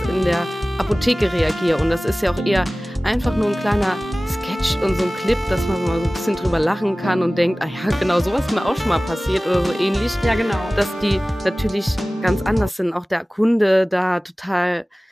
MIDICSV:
0, 0, Header, 1, 7, 480
1, 0, Start_track
1, 0, Tempo, 582524
1, 753, Time_signature, 4, 2, 24, 8
1, 10457, End_track
2, 0, Start_track
2, 0, Title_t, "Analog synth pad"
2, 0, Program_c, 0, 89
2, 2670, Note_on_c, 0, 72, 79
2, 2671, Note_on_c, 0, 77, 74
2, 2671, Note_on_c, 0, 87, 97
2, 2672, Note_on_c, 0, 81, 76
2, 6479, Note_off_c, 0, 72, 0
2, 6479, Note_off_c, 0, 77, 0
2, 6479, Note_off_c, 0, 81, 0
2, 6479, Note_off_c, 0, 87, 0
2, 6511, Note_on_c, 0, 72, 81
2, 6512, Note_on_c, 0, 82, 81
2, 6512, Note_on_c, 0, 86, 90
2, 6513, Note_on_c, 0, 74, 84
2, 8413, Note_off_c, 0, 72, 0
2, 8413, Note_off_c, 0, 82, 0
2, 8414, Note_off_c, 0, 74, 0
2, 8432, Note_on_c, 0, 74, 80
2, 8433, Note_on_c, 0, 79, 78
2, 8435, Note_on_c, 0, 69, 85
2, 10080, Note_off_c, 0, 86, 0
2, 10096, Note_off_c, 0, 74, 0
2, 10096, Note_off_c, 0, 79, 0
2, 10097, Note_off_c, 0, 69, 0
2, 10113, Note_on_c, 0, 74, 75
2, 10113, Note_on_c, 0, 81, 74
2, 10114, Note_on_c, 0, 58, 84
2, 10114, Note_on_c, 0, 84, 91
2, 10457, Note_off_c, 0, 58, 0
2, 10457, Note_off_c, 0, 74, 0
2, 10457, Note_off_c, 0, 81, 0
2, 10457, Note_off_c, 0, 84, 0
2, 10457, End_track
3, 0, Start_track
3, 0, Title_t, "Tenor saxophone"
3, 0, Program_c, 1, 66
3, 45, Note_on_c, 1, 67, 117
3, 721, Note_on_c, 1, 64, 62
3, 733, Note_off_c, 1, 67, 0
3, 764, Note_on_c, 1, 65, 101
3, 776, Note_off_c, 1, 64, 0
3, 2438, Note_off_c, 1, 65, 0
3, 2641, Note_on_c, 1, 62, 70
3, 2685, Note_on_c, 1, 63, 105
3, 2697, Note_off_c, 1, 62, 0
3, 3165, Note_on_c, 1, 67, 97
3, 3177, Note_off_c, 1, 63, 0
3, 3399, Note_off_c, 1, 67, 0
3, 3407, Note_on_c, 1, 69, 108
3, 6007, Note_off_c, 1, 69, 0
3, 6527, Note_on_c, 1, 62, 102
3, 6766, Note_on_c, 1, 63, 101
3, 6778, Note_off_c, 1, 62, 0
3, 7007, Note_on_c, 1, 67, 101
3, 7019, Note_off_c, 1, 63, 0
3, 7240, Note_off_c, 1, 67, 0
3, 7248, Note_on_c, 1, 69, 104
3, 7484, Note_on_c, 1, 70, 109
3, 7497, Note_off_c, 1, 69, 0
3, 7726, Note_on_c, 1, 67, 116
3, 7738, Note_off_c, 1, 70, 0
3, 8208, Note_on_c, 1, 65, 103
3, 8220, Note_off_c, 1, 67, 0
3, 8684, Note_on_c, 1, 63, 91
3, 8696, Note_off_c, 1, 65, 0
3, 8926, Note_on_c, 1, 62, 81
3, 8938, Note_off_c, 1, 63, 0
3, 9640, Note_off_c, 1, 62, 0
3, 10457, End_track
4, 0, Start_track
4, 0, Title_t, "FM electric piano"
4, 0, Program_c, 2, 5
4, 0, Control_c, 2, 64, 127
4, 0, Note_on_c, 2, 48, 74
4, 0, Note_on_c, 2, 55, 66
4, 0, Note_on_c, 2, 58, 66
4, 0, Note_on_c, 2, 63, 87
4, 30, Note_off_c, 2, 48, 0
4, 30, Note_on_c, 2, 48, 75
4, 34, Note_off_c, 2, 55, 0
4, 34, Note_on_c, 2, 55, 75
4, 36, Note_off_c, 2, 58, 0
4, 36, Note_on_c, 2, 58, 72
4, 40, Note_off_c, 2, 63, 0
4, 40, Note_on_c, 2, 63, 73
4, 93, Note_on_c, 2, 65, 89
4, 104, Note_off_c, 2, 63, 0
4, 640, Note_off_c, 2, 48, 0
4, 642, Note_off_c, 2, 55, 0
4, 643, Note_off_c, 2, 58, 0
4, 672, Note_off_c, 2, 65, 0
4, 747, Note_on_c, 2, 48, 72
4, 750, Note_on_c, 2, 53, 71
4, 754, Note_on_c, 2, 57, 73
4, 757, Note_on_c, 2, 63, 82
4, 765, Control_c, 2, 64, 0
4, 910, Control_c, 2, 64, 127
4, 1541, Note_off_c, 2, 48, 0
4, 1542, Note_off_c, 2, 53, 0
4, 1545, Note_off_c, 2, 57, 0
4, 1546, Note_off_c, 2, 63, 0
4, 1948, Note_on_c, 2, 48, 97
4, 1952, Note_on_c, 2, 53, 87
4, 1955, Note_on_c, 2, 57, 86
4, 1958, Note_on_c, 2, 60, 105
4, 2559, Note_off_c, 2, 48, 0
4, 2561, Note_off_c, 2, 53, 0
4, 2563, Note_off_c, 2, 57, 0
4, 2564, Note_off_c, 2, 60, 0
4, 2669, Note_on_c, 2, 48, 73
4, 2672, Note_on_c, 2, 53, 70
4, 2676, Note_on_c, 2, 57, 69
4, 2678, Note_on_c, 2, 63, 86
4, 3462, Note_off_c, 2, 48, 0
4, 3463, Note_off_c, 2, 53, 0
4, 3465, Note_off_c, 2, 57, 0
4, 3466, Note_off_c, 2, 63, 0
4, 3869, Note_on_c, 2, 48, 75
4, 3871, Note_on_c, 2, 53, 73
4, 3875, Note_on_c, 2, 57, 72
4, 3878, Note_on_c, 2, 62, 88
4, 4480, Note_off_c, 2, 48, 0
4, 4481, Note_off_c, 2, 53, 0
4, 4482, Note_off_c, 2, 57, 0
4, 4484, Note_off_c, 2, 62, 0
4, 4588, Note_on_c, 2, 48, 91
4, 4591, Note_on_c, 2, 53, 78
4, 4595, Note_on_c, 2, 57, 85
4, 4598, Note_on_c, 2, 65, 104
4, 5381, Note_off_c, 2, 48, 0
4, 5383, Note_off_c, 2, 53, 0
4, 5385, Note_off_c, 2, 57, 0
4, 5386, Note_off_c, 2, 65, 0
4, 5789, Note_on_c, 2, 48, 97
4, 5792, Note_on_c, 2, 53, 90
4, 5795, Note_on_c, 2, 57, 87
4, 5798, Note_on_c, 2, 63, 102
4, 6400, Note_off_c, 2, 48, 0
4, 6401, Note_off_c, 2, 53, 0
4, 6403, Note_off_c, 2, 57, 0
4, 6404, Note_off_c, 2, 63, 0
4, 6508, Note_on_c, 2, 62, 81
4, 6512, Note_on_c, 2, 58, 70
4, 6515, Note_on_c, 2, 60, 77
4, 6519, Note_on_c, 2, 63, 86
4, 6525, Control_c, 2, 64, 0
4, 6675, Control_c, 2, 64, 127
4, 7301, Note_off_c, 2, 62, 0
4, 7303, Note_off_c, 2, 58, 0
4, 7305, Note_off_c, 2, 60, 0
4, 7307, Note_off_c, 2, 63, 0
4, 7950, Note_on_c, 2, 62, 67
4, 7952, Note_on_c, 2, 58, 72
4, 7956, Note_on_c, 2, 60, 68
4, 7960, Note_on_c, 2, 63, 82
4, 8363, Note_off_c, 2, 62, 0
4, 8365, Note_off_c, 2, 58, 0
4, 8367, Note_off_c, 2, 60, 0
4, 8368, Note_off_c, 2, 63, 0
4, 8428, Note_on_c, 2, 51, 75
4, 8432, Note_on_c, 2, 57, 72
4, 8434, Note_on_c, 2, 62, 69
4, 8438, Note_on_c, 2, 67, 85
4, 8446, Control_c, 2, 64, 0
4, 8577, Control_c, 2, 64, 127
4, 9221, Note_off_c, 2, 51, 0
4, 9223, Note_off_c, 2, 57, 0
4, 9225, Note_off_c, 2, 62, 0
4, 9226, Note_off_c, 2, 67, 0
4, 9869, Note_on_c, 2, 51, 90
4, 9873, Note_on_c, 2, 57, 81
4, 9876, Note_on_c, 2, 62, 78
4, 9878, Note_on_c, 2, 67, 102
4, 10109, Note_on_c, 2, 50, 95
4, 10111, Note_off_c, 2, 51, 0
4, 10113, Note_off_c, 2, 57, 0
4, 10113, Note_on_c, 2, 58, 85
4, 10115, Note_off_c, 2, 62, 0
4, 10116, Note_off_c, 2, 67, 0
4, 10116, Note_on_c, 2, 60, 86
4, 10119, Note_on_c, 2, 69, 111
4, 10124, Control_c, 2, 64, 0
4, 10278, Control_c, 2, 64, 127
4, 10457, Note_off_c, 2, 50, 0
4, 10457, Note_off_c, 2, 58, 0
4, 10457, Note_off_c, 2, 60, 0
4, 10457, Note_off_c, 2, 69, 0
4, 10457, End_track
5, 0, Start_track
5, 0, Title_t, "Fingered electric bass"
5, 0, Program_c, 3, 33
5, 189, Note_on_c, 3, 38, 91
5, 250, Note_off_c, 3, 38, 0
5, 516, Note_on_c, 3, 36, 93
5, 622, Note_off_c, 3, 36, 0
5, 668, Note_on_c, 3, 31, 95
5, 729, Note_off_c, 3, 31, 0
5, 755, Note_on_c, 3, 29, 103
5, 861, Note_off_c, 3, 29, 0
5, 1145, Note_on_c, 3, 31, 86
5, 1208, Note_off_c, 3, 31, 0
5, 1474, Note_on_c, 3, 31, 85
5, 1580, Note_off_c, 3, 31, 0
5, 1868, Note_on_c, 3, 29, 88
5, 1929, Note_off_c, 3, 29, 0
5, 2108, Note_on_c, 3, 31, 86
5, 2170, Note_off_c, 3, 31, 0
5, 2436, Note_on_c, 3, 29, 87
5, 2542, Note_off_c, 3, 29, 0
5, 2588, Note_on_c, 3, 31, 83
5, 2650, Note_off_c, 3, 31, 0
5, 2674, Note_on_c, 3, 29, 104
5, 2781, Note_off_c, 3, 29, 0
5, 3065, Note_on_c, 3, 31, 89
5, 3128, Note_off_c, 3, 31, 0
5, 3398, Note_on_c, 3, 31, 83
5, 3503, Note_off_c, 3, 31, 0
5, 3789, Note_on_c, 3, 29, 97
5, 3850, Note_off_c, 3, 29, 0
5, 4028, Note_on_c, 3, 31, 76
5, 4090, Note_off_c, 3, 31, 0
5, 4358, Note_on_c, 3, 29, 86
5, 4463, Note_off_c, 3, 29, 0
5, 4508, Note_on_c, 3, 31, 90
5, 4570, Note_off_c, 3, 31, 0
5, 4595, Note_on_c, 3, 29, 103
5, 4701, Note_off_c, 3, 29, 0
5, 4986, Note_on_c, 3, 31, 86
5, 5048, Note_off_c, 3, 31, 0
5, 5314, Note_on_c, 3, 31, 100
5, 5420, Note_off_c, 3, 31, 0
5, 6515, Note_on_c, 3, 36, 101
5, 6622, Note_off_c, 3, 36, 0
5, 6909, Note_on_c, 3, 38, 98
5, 6970, Note_off_c, 3, 38, 0
5, 7235, Note_on_c, 3, 38, 102
5, 7341, Note_off_c, 3, 38, 0
5, 7629, Note_on_c, 3, 36, 87
5, 7691, Note_off_c, 3, 36, 0
5, 7864, Note_on_c, 3, 38, 87
5, 7927, Note_off_c, 3, 38, 0
5, 8197, Note_on_c, 3, 36, 91
5, 8302, Note_off_c, 3, 36, 0
5, 8349, Note_on_c, 3, 31, 84
5, 8410, Note_off_c, 3, 31, 0
5, 8435, Note_on_c, 3, 29, 99
5, 8541, Note_off_c, 3, 29, 0
5, 8826, Note_on_c, 3, 31, 91
5, 8888, Note_off_c, 3, 31, 0
5, 9154, Note_on_c, 3, 31, 93
5, 9261, Note_off_c, 3, 31, 0
5, 9549, Note_on_c, 3, 29, 96
5, 9610, Note_off_c, 3, 29, 0
5, 9784, Note_on_c, 3, 31, 90
5, 9847, Note_off_c, 3, 31, 0
5, 10115, Note_on_c, 3, 34, 103
5, 10221, Note_off_c, 3, 34, 0
5, 10270, Note_on_c, 3, 33, 83
5, 10331, Note_off_c, 3, 33, 0
5, 10356, Note_on_c, 3, 34, 94
5, 10457, Note_off_c, 3, 34, 0
5, 10457, End_track
6, 0, Start_track
6, 0, Title_t, "Muted fingered electric bass strokes"
6, 1387, Note_on_c, 9, 29, 45
6, 1469, Note_off_c, 9, 29, 0
6, 1712, Note_on_c, 9, 29, 44
6, 1795, Note_off_c, 9, 29, 0
6, 3308, Note_on_c, 9, 29, 45
6, 3391, Note_off_c, 9, 29, 0
6, 3638, Note_on_c, 9, 29, 44
6, 3721, Note_off_c, 9, 29, 0
6, 5230, Note_on_c, 9, 29, 47
6, 5313, Note_off_c, 9, 29, 0
6, 7148, Note_on_c, 9, 29, 47
6, 7231, Note_off_c, 9, 29, 0
6, 7478, Note_on_c, 9, 29, 46
6, 7561, Note_off_c, 9, 29, 0
6, 9069, Note_on_c, 9, 29, 51
6, 9152, Note_off_c, 9, 29, 0
6, 9397, Note_on_c, 9, 29, 46
6, 9479, Note_off_c, 9, 29, 0
6, 10457, End_track
7, 0, Start_track
7, 0, Title_t, "Drums"
7, 35, Note_on_c, 9, 36, 92
7, 35, Note_on_c, 9, 42, 60
7, 117, Note_off_c, 9, 36, 0
7, 117, Note_off_c, 9, 42, 0
7, 185, Note_on_c, 9, 42, 66
7, 267, Note_off_c, 9, 42, 0
7, 273, Note_on_c, 9, 38, 97
7, 273, Note_on_c, 9, 42, 70
7, 274, Note_on_c, 9, 39, 80
7, 275, Note_off_c, 9, 39, 0
7, 275, Note_on_c, 9, 39, 80
7, 355, Note_off_c, 9, 38, 0
7, 355, Note_off_c, 9, 42, 0
7, 358, Note_off_c, 9, 39, 0
7, 424, Note_on_c, 9, 42, 58
7, 506, Note_off_c, 9, 42, 0
7, 514, Note_on_c, 9, 42, 77
7, 596, Note_off_c, 9, 42, 0
7, 662, Note_on_c, 9, 42, 54
7, 745, Note_off_c, 9, 42, 0
7, 753, Note_on_c, 9, 36, 107
7, 753, Note_on_c, 9, 42, 75
7, 835, Note_off_c, 9, 42, 0
7, 836, Note_off_c, 9, 36, 0
7, 906, Note_on_c, 9, 42, 52
7, 988, Note_off_c, 9, 42, 0
7, 992, Note_on_c, 9, 36, 100
7, 994, Note_on_c, 9, 42, 86
7, 1075, Note_off_c, 9, 36, 0
7, 1076, Note_off_c, 9, 42, 0
7, 1142, Note_on_c, 9, 42, 55
7, 1144, Note_on_c, 9, 36, 95
7, 1224, Note_off_c, 9, 42, 0
7, 1227, Note_off_c, 9, 36, 0
7, 1232, Note_on_c, 9, 42, 68
7, 1234, Note_on_c, 9, 38, 112
7, 1235, Note_on_c, 9, 39, 102
7, 1315, Note_off_c, 9, 42, 0
7, 1316, Note_off_c, 9, 38, 0
7, 1318, Note_off_c, 9, 39, 0
7, 1383, Note_on_c, 9, 42, 52
7, 1465, Note_off_c, 9, 42, 0
7, 1473, Note_on_c, 9, 36, 81
7, 1474, Note_on_c, 9, 42, 77
7, 1555, Note_off_c, 9, 36, 0
7, 1557, Note_off_c, 9, 42, 0
7, 1624, Note_on_c, 9, 42, 49
7, 1706, Note_off_c, 9, 42, 0
7, 1711, Note_on_c, 9, 36, 89
7, 1712, Note_on_c, 9, 42, 68
7, 1794, Note_off_c, 9, 36, 0
7, 1794, Note_off_c, 9, 42, 0
7, 1866, Note_on_c, 9, 42, 55
7, 1949, Note_off_c, 9, 42, 0
7, 1953, Note_on_c, 9, 42, 62
7, 2035, Note_off_c, 9, 42, 0
7, 2105, Note_on_c, 9, 42, 64
7, 2188, Note_off_c, 9, 42, 0
7, 2194, Note_on_c, 9, 38, 109
7, 2194, Note_on_c, 9, 42, 62
7, 2195, Note_on_c, 9, 39, 83
7, 2197, Note_off_c, 9, 39, 0
7, 2197, Note_on_c, 9, 39, 88
7, 2276, Note_off_c, 9, 38, 0
7, 2276, Note_off_c, 9, 42, 0
7, 2279, Note_off_c, 9, 39, 0
7, 2345, Note_on_c, 9, 42, 59
7, 2427, Note_off_c, 9, 42, 0
7, 2434, Note_on_c, 9, 42, 81
7, 2516, Note_off_c, 9, 42, 0
7, 2582, Note_on_c, 9, 42, 52
7, 2665, Note_off_c, 9, 42, 0
7, 2671, Note_on_c, 9, 42, 79
7, 2673, Note_on_c, 9, 36, 100
7, 2754, Note_off_c, 9, 42, 0
7, 2755, Note_off_c, 9, 36, 0
7, 2825, Note_on_c, 9, 42, 56
7, 2907, Note_off_c, 9, 42, 0
7, 2913, Note_on_c, 9, 42, 86
7, 2995, Note_off_c, 9, 42, 0
7, 3061, Note_on_c, 9, 42, 55
7, 3064, Note_on_c, 9, 36, 93
7, 3144, Note_off_c, 9, 42, 0
7, 3146, Note_off_c, 9, 36, 0
7, 3151, Note_on_c, 9, 42, 69
7, 3153, Note_on_c, 9, 38, 109
7, 3155, Note_on_c, 9, 39, 94
7, 3234, Note_off_c, 9, 42, 0
7, 3235, Note_off_c, 9, 38, 0
7, 3237, Note_off_c, 9, 39, 0
7, 3302, Note_on_c, 9, 42, 56
7, 3384, Note_off_c, 9, 42, 0
7, 3395, Note_on_c, 9, 42, 74
7, 3477, Note_off_c, 9, 42, 0
7, 3543, Note_on_c, 9, 36, 84
7, 3545, Note_on_c, 9, 42, 49
7, 3626, Note_off_c, 9, 36, 0
7, 3627, Note_off_c, 9, 42, 0
7, 3634, Note_on_c, 9, 42, 68
7, 3716, Note_off_c, 9, 42, 0
7, 3787, Note_on_c, 9, 42, 54
7, 3869, Note_off_c, 9, 42, 0
7, 3874, Note_on_c, 9, 42, 66
7, 3875, Note_on_c, 9, 36, 84
7, 3956, Note_off_c, 9, 42, 0
7, 3957, Note_off_c, 9, 36, 0
7, 4026, Note_on_c, 9, 42, 66
7, 4108, Note_off_c, 9, 42, 0
7, 4115, Note_on_c, 9, 38, 100
7, 4115, Note_on_c, 9, 42, 68
7, 4116, Note_on_c, 9, 39, 82
7, 4117, Note_off_c, 9, 39, 0
7, 4117, Note_on_c, 9, 39, 79
7, 4197, Note_off_c, 9, 38, 0
7, 4197, Note_off_c, 9, 42, 0
7, 4199, Note_off_c, 9, 39, 0
7, 4265, Note_on_c, 9, 42, 60
7, 4347, Note_off_c, 9, 42, 0
7, 4354, Note_on_c, 9, 42, 82
7, 4436, Note_off_c, 9, 42, 0
7, 4503, Note_on_c, 9, 42, 54
7, 4586, Note_off_c, 9, 42, 0
7, 4592, Note_on_c, 9, 42, 82
7, 4593, Note_on_c, 9, 36, 108
7, 4675, Note_off_c, 9, 42, 0
7, 4676, Note_off_c, 9, 36, 0
7, 4746, Note_on_c, 9, 42, 53
7, 4828, Note_off_c, 9, 42, 0
7, 4832, Note_on_c, 9, 36, 103
7, 4833, Note_on_c, 9, 42, 88
7, 4915, Note_off_c, 9, 36, 0
7, 4916, Note_off_c, 9, 42, 0
7, 4982, Note_on_c, 9, 42, 56
7, 4985, Note_on_c, 9, 36, 94
7, 5064, Note_off_c, 9, 42, 0
7, 5067, Note_off_c, 9, 36, 0
7, 5072, Note_on_c, 9, 42, 72
7, 5073, Note_on_c, 9, 38, 113
7, 5075, Note_on_c, 9, 39, 92
7, 5155, Note_off_c, 9, 42, 0
7, 5156, Note_off_c, 9, 38, 0
7, 5158, Note_off_c, 9, 39, 0
7, 5223, Note_on_c, 9, 42, 56
7, 5305, Note_off_c, 9, 42, 0
7, 5313, Note_on_c, 9, 36, 85
7, 5316, Note_on_c, 9, 46, 76
7, 5396, Note_off_c, 9, 36, 0
7, 5398, Note_off_c, 9, 46, 0
7, 5464, Note_on_c, 9, 42, 50
7, 5546, Note_off_c, 9, 42, 0
7, 6513, Note_on_c, 9, 42, 82
7, 6513, Note_on_c, 9, 49, 93
7, 6513, Note_on_c, 9, 54, 67
7, 6514, Note_on_c, 9, 36, 110
7, 6595, Note_off_c, 9, 49, 0
7, 6595, Note_off_c, 9, 54, 0
7, 6596, Note_off_c, 9, 36, 0
7, 6596, Note_off_c, 9, 42, 0
7, 6753, Note_on_c, 9, 36, 99
7, 6755, Note_on_c, 9, 42, 86
7, 6757, Note_on_c, 9, 39, 69
7, 6835, Note_off_c, 9, 36, 0
7, 6837, Note_off_c, 9, 42, 0
7, 6840, Note_off_c, 9, 39, 0
7, 6903, Note_on_c, 9, 42, 56
7, 6986, Note_off_c, 9, 42, 0
7, 6992, Note_on_c, 9, 54, 98
7, 6993, Note_on_c, 9, 42, 65
7, 6994, Note_on_c, 9, 38, 118
7, 6996, Note_on_c, 9, 39, 99
7, 6998, Note_off_c, 9, 39, 0
7, 6998, Note_on_c, 9, 39, 100
7, 7075, Note_off_c, 9, 42, 0
7, 7075, Note_off_c, 9, 54, 0
7, 7077, Note_off_c, 9, 38, 0
7, 7081, Note_off_c, 9, 39, 0
7, 7233, Note_on_c, 9, 36, 89
7, 7234, Note_on_c, 9, 54, 72
7, 7236, Note_on_c, 9, 42, 76
7, 7316, Note_off_c, 9, 36, 0
7, 7316, Note_off_c, 9, 54, 0
7, 7318, Note_off_c, 9, 42, 0
7, 7384, Note_on_c, 9, 36, 89
7, 7386, Note_on_c, 9, 42, 52
7, 7466, Note_off_c, 9, 36, 0
7, 7468, Note_off_c, 9, 42, 0
7, 7473, Note_on_c, 9, 42, 66
7, 7474, Note_on_c, 9, 54, 68
7, 7556, Note_off_c, 9, 42, 0
7, 7557, Note_off_c, 9, 54, 0
7, 7713, Note_on_c, 9, 42, 69
7, 7713, Note_on_c, 9, 54, 66
7, 7795, Note_off_c, 9, 54, 0
7, 7796, Note_off_c, 9, 42, 0
7, 7863, Note_on_c, 9, 36, 112
7, 7864, Note_on_c, 9, 42, 66
7, 7945, Note_off_c, 9, 36, 0
7, 7947, Note_off_c, 9, 42, 0
7, 7953, Note_on_c, 9, 54, 87
7, 7954, Note_on_c, 9, 38, 107
7, 7954, Note_on_c, 9, 42, 63
7, 7955, Note_on_c, 9, 39, 88
7, 7957, Note_off_c, 9, 39, 0
7, 7957, Note_on_c, 9, 39, 84
7, 8035, Note_off_c, 9, 54, 0
7, 8036, Note_off_c, 9, 38, 0
7, 8036, Note_off_c, 9, 42, 0
7, 8039, Note_off_c, 9, 39, 0
7, 8193, Note_on_c, 9, 46, 87
7, 8194, Note_on_c, 9, 54, 73
7, 8275, Note_off_c, 9, 46, 0
7, 8276, Note_off_c, 9, 54, 0
7, 8343, Note_on_c, 9, 42, 57
7, 8425, Note_off_c, 9, 42, 0
7, 8431, Note_on_c, 9, 42, 74
7, 8431, Note_on_c, 9, 54, 69
7, 8433, Note_on_c, 9, 36, 117
7, 8514, Note_off_c, 9, 42, 0
7, 8514, Note_off_c, 9, 54, 0
7, 8516, Note_off_c, 9, 36, 0
7, 8672, Note_on_c, 9, 36, 106
7, 8674, Note_on_c, 9, 42, 85
7, 8677, Note_on_c, 9, 39, 69
7, 8755, Note_off_c, 9, 36, 0
7, 8756, Note_off_c, 9, 42, 0
7, 8760, Note_off_c, 9, 39, 0
7, 8822, Note_on_c, 9, 42, 55
7, 8905, Note_off_c, 9, 42, 0
7, 8911, Note_on_c, 9, 54, 97
7, 8912, Note_on_c, 9, 42, 71
7, 8913, Note_on_c, 9, 38, 121
7, 8915, Note_on_c, 9, 39, 91
7, 8916, Note_off_c, 9, 39, 0
7, 8916, Note_on_c, 9, 39, 103
7, 8994, Note_off_c, 9, 54, 0
7, 8995, Note_off_c, 9, 42, 0
7, 8996, Note_off_c, 9, 38, 0
7, 8998, Note_off_c, 9, 39, 0
7, 9153, Note_on_c, 9, 36, 88
7, 9153, Note_on_c, 9, 54, 72
7, 9155, Note_on_c, 9, 42, 76
7, 9235, Note_off_c, 9, 36, 0
7, 9235, Note_off_c, 9, 54, 0
7, 9237, Note_off_c, 9, 42, 0
7, 9303, Note_on_c, 9, 36, 93
7, 9304, Note_on_c, 9, 42, 53
7, 9385, Note_off_c, 9, 36, 0
7, 9386, Note_off_c, 9, 42, 0
7, 9393, Note_on_c, 9, 42, 71
7, 9394, Note_on_c, 9, 54, 68
7, 9476, Note_off_c, 9, 42, 0
7, 9476, Note_off_c, 9, 54, 0
7, 9633, Note_on_c, 9, 54, 69
7, 9634, Note_on_c, 9, 42, 68
7, 9716, Note_off_c, 9, 42, 0
7, 9716, Note_off_c, 9, 54, 0
7, 9783, Note_on_c, 9, 36, 109
7, 9784, Note_on_c, 9, 42, 63
7, 9866, Note_off_c, 9, 36, 0
7, 9866, Note_off_c, 9, 42, 0
7, 9873, Note_on_c, 9, 54, 89
7, 9874, Note_on_c, 9, 38, 110
7, 9874, Note_on_c, 9, 42, 67
7, 9875, Note_on_c, 9, 39, 80
7, 9956, Note_off_c, 9, 38, 0
7, 9956, Note_off_c, 9, 42, 0
7, 9956, Note_off_c, 9, 54, 0
7, 9958, Note_off_c, 9, 39, 0
7, 10113, Note_on_c, 9, 46, 80
7, 10114, Note_on_c, 9, 36, 108
7, 10114, Note_on_c, 9, 54, 74
7, 10196, Note_off_c, 9, 36, 0
7, 10196, Note_off_c, 9, 46, 0
7, 10197, Note_off_c, 9, 54, 0
7, 10265, Note_on_c, 9, 42, 52
7, 10347, Note_off_c, 9, 42, 0
7, 10354, Note_on_c, 9, 36, 114
7, 10354, Note_on_c, 9, 42, 81
7, 10354, Note_on_c, 9, 54, 68
7, 10437, Note_off_c, 9, 36, 0
7, 10437, Note_off_c, 9, 42, 0
7, 10437, Note_off_c, 9, 54, 0
7, 10457, End_track
0, 0, End_of_file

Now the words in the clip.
in der Apotheke reagiere. Und das ist ja auch eher einfach nur ein kleiner Sketch und so ein Clip, dass man mal so ein bisschen drüber lachen kann und denkt, ah ja, genau, sowas ist mir auch schon mal passiert oder so ähnlich. Ja, genau. Dass die natürlich ganz anders sind, auch der Kunde da total